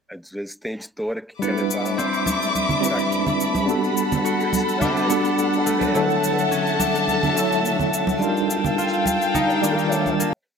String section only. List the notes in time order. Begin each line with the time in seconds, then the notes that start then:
1.41 E5 B5 D6
3.69 A4 F#5
5.94 A4 E5 A5
8.22 F5 G5